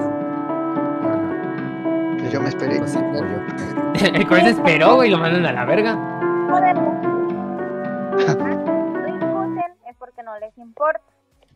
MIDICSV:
0, 0, Header, 1, 4, 480
1, 0, Start_track
1, 0, Tempo, 546448
1, 1381, Time_signature, 7, 3, 24, 8
1, 8447, End_track
2, 0, Start_track
2, 0, Title_t, "Felt piano"
2, 0, Program_c, 0, 0
2, 0, Note_on_c, 0, 62, 70
2, 286, Note_off_c, 0, 62, 0
2, 431, Note_on_c, 0, 64, 65
2, 597, Note_off_c, 0, 64, 0
2, 670, Note_on_c, 0, 62, 63
2, 836, Note_off_c, 0, 62, 0
2, 912, Note_on_c, 0, 64, 70
2, 1078, Note_off_c, 0, 64, 0
2, 1148, Note_on_c, 0, 66, 69
2, 1315, Note_off_c, 0, 66, 0
2, 1624, Note_on_c, 0, 64, 65
2, 1961, Note_off_c, 0, 64, 0
2, 2105, Note_on_c, 0, 66, 69
2, 2273, Note_off_c, 0, 66, 0
2, 2346, Note_on_c, 0, 62, 60
2, 2514, Note_off_c, 0, 62, 0
2, 2590, Note_on_c, 0, 64, 67
2, 2756, Note_off_c, 0, 64, 0
2, 2824, Note_on_c, 0, 66, 66
2, 2992, Note_off_c, 0, 66, 0
2, 3309, Note_on_c, 0, 62, 64
2, 3644, Note_off_c, 0, 62, 0
2, 3783, Note_on_c, 0, 64, 73
2, 3951, Note_off_c, 0, 64, 0
2, 4023, Note_on_c, 0, 62, 65
2, 4191, Note_off_c, 0, 62, 0
2, 4267, Note_on_c, 0, 64, 82
2, 4434, Note_off_c, 0, 64, 0
2, 4499, Note_on_c, 0, 66, 68
2, 4668, Note_off_c, 0, 66, 0
2, 4985, Note_on_c, 0, 64, 68
2, 5322, Note_off_c, 0, 64, 0
2, 5457, Note_on_c, 0, 65, 76
2, 5627, Note_off_c, 0, 65, 0
2, 5697, Note_on_c, 0, 62, 71
2, 5867, Note_off_c, 0, 62, 0
2, 5939, Note_on_c, 0, 64, 70
2, 6108, Note_off_c, 0, 64, 0
2, 6180, Note_on_c, 0, 65, 75
2, 6349, Note_off_c, 0, 65, 0
2, 6662, Note_on_c, 0, 66, 65
2, 6999, Note_off_c, 0, 66, 0
2, 7134, Note_on_c, 0, 67, 74
2, 7305, Note_off_c, 0, 67, 0
2, 7378, Note_on_c, 0, 62, 72
2, 7547, Note_off_c, 0, 62, 0
2, 7617, Note_on_c, 0, 64, 78
2, 7787, Note_off_c, 0, 64, 0
2, 7859, Note_on_c, 0, 66, 68
2, 8028, Note_off_c, 0, 66, 0
2, 8096, Note_on_c, 0, 64, 71
2, 8435, Note_off_c, 0, 64, 0
2, 8447, End_track
3, 0, Start_track
3, 0, Title_t, "Woodwind section"
3, 0, Program_c, 1, 71
3, 0, Note_on_c, 1, 50, 65
3, 0, Note_on_c, 1, 60, 61
3, 0, Note_on_c, 1, 64, 71
3, 1368, Note_off_c, 1, 60, 0
3, 1380, Note_on_c, 1, 54, 60
3, 3027, Note_off_c, 1, 50, 0
3, 3043, Note_off_c, 1, 54, 0
3, 3071, Note_on_c, 1, 50, 65
3, 3073, Note_on_c, 1, 60, 64
3, 4705, Note_off_c, 1, 64, 0
3, 4725, Note_off_c, 1, 50, 0
3, 4729, Note_off_c, 1, 60, 0
3, 4734, Note_on_c, 1, 58, 59
3, 4735, Note_on_c, 1, 50, 70
3, 4737, Note_on_c, 1, 53, 75
3, 6262, Note_off_c, 1, 53, 0
3, 6262, Note_off_c, 1, 58, 0
3, 6411, Note_on_c, 1, 59, 64
3, 6415, Note_on_c, 1, 55, 74
3, 8062, Note_off_c, 1, 50, 0
3, 8077, Note_off_c, 1, 59, 0
3, 8079, Note_off_c, 1, 55, 0
3, 8447, End_track
4, 0, Start_track
4, 0, Title_t, "Upright bass"
4, 0, Program_c, 2, 32
4, 183, Note_on_c, 2, 33, 70
4, 365, Note_off_c, 2, 33, 0
4, 662, Note_on_c, 2, 48, 72
4, 753, Note_off_c, 2, 48, 0
4, 900, Note_on_c, 2, 36, 79
4, 992, Note_off_c, 2, 36, 0
4, 1020, Note_on_c, 2, 33, 65
4, 1112, Note_off_c, 2, 33, 0
4, 1257, Note_on_c, 2, 36, 71
4, 1350, Note_off_c, 2, 36, 0
4, 1386, Note_on_c, 2, 36, 94
4, 1567, Note_off_c, 2, 36, 0
4, 1864, Note_on_c, 2, 48, 71
4, 2045, Note_off_c, 2, 48, 0
4, 2345, Note_on_c, 2, 48, 79
4, 2526, Note_off_c, 2, 48, 0
4, 2580, Note_on_c, 2, 36, 87
4, 2763, Note_off_c, 2, 36, 0
4, 2823, Note_on_c, 2, 42, 72
4, 2913, Note_off_c, 2, 42, 0
4, 3058, Note_on_c, 2, 36, 87
4, 3241, Note_off_c, 2, 36, 0
4, 3543, Note_on_c, 2, 33, 73
4, 3725, Note_off_c, 2, 33, 0
4, 4019, Note_on_c, 2, 48, 77
4, 4110, Note_off_c, 2, 48, 0
4, 4263, Note_on_c, 2, 36, 86
4, 4353, Note_off_c, 2, 36, 0
4, 4386, Note_on_c, 2, 33, 76
4, 4475, Note_off_c, 2, 33, 0
4, 4620, Note_on_c, 2, 36, 78
4, 4711, Note_off_c, 2, 36, 0
4, 4738, Note_on_c, 2, 36, 93
4, 4921, Note_off_c, 2, 36, 0
4, 5213, Note_on_c, 2, 48, 76
4, 5398, Note_off_c, 2, 48, 0
4, 5700, Note_on_c, 2, 48, 73
4, 5882, Note_off_c, 2, 48, 0
4, 5934, Note_on_c, 2, 36, 87
4, 6118, Note_off_c, 2, 36, 0
4, 6175, Note_on_c, 2, 33, 79
4, 6268, Note_off_c, 2, 33, 0
4, 6409, Note_on_c, 2, 31, 89
4, 6595, Note_off_c, 2, 31, 0
4, 6890, Note_on_c, 2, 28, 82
4, 7076, Note_off_c, 2, 28, 0
4, 7370, Note_on_c, 2, 43, 77
4, 7464, Note_off_c, 2, 43, 0
4, 7607, Note_on_c, 2, 31, 88
4, 7702, Note_off_c, 2, 31, 0
4, 7732, Note_on_c, 2, 28, 64
4, 7825, Note_off_c, 2, 28, 0
4, 7970, Note_on_c, 2, 31, 68
4, 8065, Note_off_c, 2, 31, 0
4, 8089, Note_on_c, 2, 36, 89
4, 8367, Note_off_c, 2, 36, 0
4, 8447, End_track
0, 0, End_of_file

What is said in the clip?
no. Ajá. Pues Pero yo me esperé. así como yo. El cual se esperó, güey, y lo mandan a la verga. mujeres que no discuten es porque no les importa.